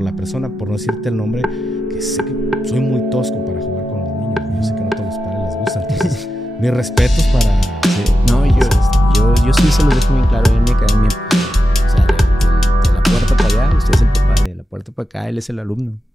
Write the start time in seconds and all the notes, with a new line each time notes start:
Already playing: F#4
0.02 C#3 A3
0.89 cross-stick
1.44 cross-stick
2.19 cross-stick
2.53 cross-stick
3.50 E4
4.37 cross-stick
4.92 cross-stick
5.67 cross-stick
6.01 cross-stick
6.97 E1 E3 G3 F#4, kick, cross-stick, closed hi-hat, crash
7.19 closed hi-hat
7.41 closed hi-hat
7.63 closed hi-hat
7.84 snare, closed hi-hat
8.06 E1, closed hi-hat
8.28 closed hi-hat
8.50 kick
8.61 cross-stick
8.71 kick, cross-stick, closed hi-hat
8.93 F#1, closed hi-hat
9.15 closed hi-hat
9.37 kick, closed hi-hat
9.58 snare, closed hi-hat
9.80 E1, closed hi-hat
9.92 cross-stick, snare
10.02 closed hi-hat
10.23 kick
10.45 E1, kick, cross-stick, closed hi-hat
10.67 closed hi-hat
10.89 closed hi-hat
11.10 closed hi-hat
11.32 snare, closed hi-hat
11.54 E1, closed hi-hat
11.76 closed hi-hat
11.97 kick
12.09 cross-stick
12.19 kick, cross-stick, closed hi-hat
12.41 E1, closed hi-hat
12.63 closed hi-hat
12.84 kick, closed hi-hat
13.06 snare, closed hi-hat
13.28 E1, closed hi-hat
13.40 cross-stick, snare
13.50 closed hi-hat
13.71 kick
13.93 F#1 C#3 A3, kick, cross-stick, closed hi-hat
14.15 closed hi-hat
14.37 closed hi-hat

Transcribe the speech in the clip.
La persona, por no decirte el nombre, que sé que soy muy tosco para jugar con los niños. Yo sé que no todos los padres les gustan. Entonces, mis respetos para, sí. no, yo, hacer esto. Yo, yo sí se los dejo bien claro ahí en mi academia. Pues, o sea, de, de la puerta para allá, usted es el papá. De la puerta para acá, él es el alumno.